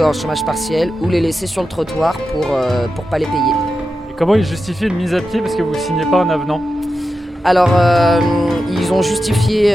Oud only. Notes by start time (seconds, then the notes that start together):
Already playing: B3
0.19 A3
1.89 C4
1.96 C4
2.04 C4
2.12 C4
2.19 C4
2.26 C4
2.42 F4
2.62 F4
2.70 E4
3.24 D4
3.54 C4
3.61 B3
3.67 C4
5.19 A3
5.74 D4
6.02 D4
7.68 E4
7.95 D4
8.22 C#4
8.50 A#3
8.77 A3
9.04 A#3
9.32 A3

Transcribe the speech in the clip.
en chômage partiel ou les laisser sur le trottoir pour ne pour pas les payer. Et comment ils justifient une mise à pied parce que vous ne signez pas un avenant? Alors, euh, ils ont justifié